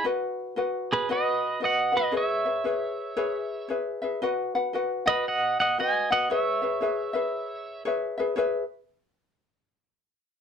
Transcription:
X:1
M:4/4
L:1/8
Q:"Swing" 1/4=115
K:E
V:1 name="Pedal steel guitar"
z3 [GB] [Bd]2 [df] [Bd] | [ce]6 z2 | z3 [Bd] [df] [df] [dg] [df] | [ce]6 z2 |
z8 |]
V:2 name="Ukulele"
[FBdf]2 [FBdf]2 [FBdf]2 [FBdf] [FBf] | [GBce] [GBe] [GBce]2 [GBce]2 [GBce] [GBe] | [FBdf] [FBf] [FBdf] [FBf]3 [FBdf] [FBf] | [GBce] [GBe] [GBce] [GBe]3 [GBce] [GBe] |
[GBce] z6 z |]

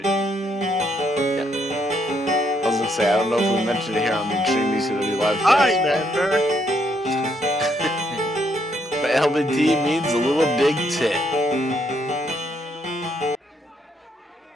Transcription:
X:1
M:6/8
L:1/16
Q:3/8=54
K:C
V:1 name="Harpsichord"
G4 B2 ^c2 B2 A2 | ^F2 G2 A2 B6 | c3 B A G ^F3 G A F | G3 A B d c B A G A B |
[K:Ddor] A4 c2 d2 c2 B2 | A6 B6 |]
V:2 name="Harpsichord" clef=bass
G,3 ^F, E, D, ^C,3 D, E, C, | D,3 E, ^F, A, G, F, E, D, E, F, | C,4 E,2 ^F,2 E,2 D,2 | B,,2 C,2 D,2 E,6 |
[K:Ddor] D,3 C, D, E, F, E, D, E, F, E, | E, D, C, B,, C, D, E,3 F, E, D, |]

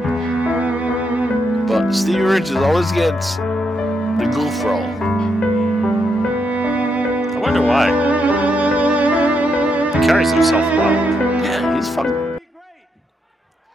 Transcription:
X:1
M:6/8
L:1/8
Q:3/8=48
K:Em
V:1 name="Grand piano"
[E,,B] E B, B E B | F,, d A, d D d | G,, B G, B D B | E,, B G, B E B |
E,, E G, B E B |]
V:2 name="Cello"
B,3 A, G,2 | z3 A, B,2 | A,3 B,3 | D6 |
E3 B, z2 |]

